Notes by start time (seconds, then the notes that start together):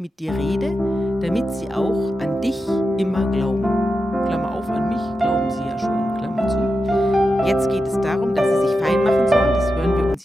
0.28 C2
0.79 G3 E4
1.28 C4 E4
1.76 G3 E4
2.21 C4 E4
2.67 G3 E4
3.15 C2
3.63 A3 F4
4.13 C4 F4
4.68 A3 F4
5.21 C4 F4 F5
5.82 A3 F4
6.38 C2 E5
6.88 G3 G4 F5
7.14 G5
7.39 C4 G4 E5
7.92 G3 G4
8.38 C4 G4 D5
8.85 G3 G4 C5
9.08 E5
9.32 B1 D5
9.83 F3 G4